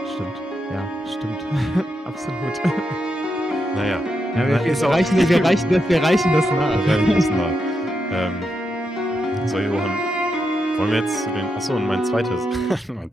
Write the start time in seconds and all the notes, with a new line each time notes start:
Already playing: C#4 D#4 F#4
0.24 C#4 D#4
0.51 G#4
0.78 D#4
1.06 C#4
1.33 D#4
1.60 C#4
2.14 D#4 F4
2.42 G#4
2.69 D#4 A#4
3.24 F#4
3.50 C#4 F4
3.77 D#4
4.05 A#3 F#4
4.33 A#3 F#4
4.60 A#3 A#4
5.14 F#4
5.42 C#4 F4
5.69 D#4
5.96 F4 F#4
6.24 F#4
6.51 D#4 A#4
7.05 F#4
7.32 C#4 F4
7.59 D#4
7.87 A#3 F4
8.14 F4
8.42 A#3 A#4
8.96 F#4
9.24 C#4 F4
9.51 D#4
9.78 F4
10.06 F4
10.32 D#4 B4
10.87 G#4
11.15 C#4 F#4
11.42 F4
11.70 B3 F#4
11.97 F#4
12.24 B3 B4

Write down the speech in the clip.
stimmt. Ja, stimmt. Absolut. Na ja, Ja, na, wir wir wir reichen wir reichen das wir reichen das nach. Wir reichen das nach. Ähm, so, Johann, wollen wir jetzt zu den ach so, und mein zweites mein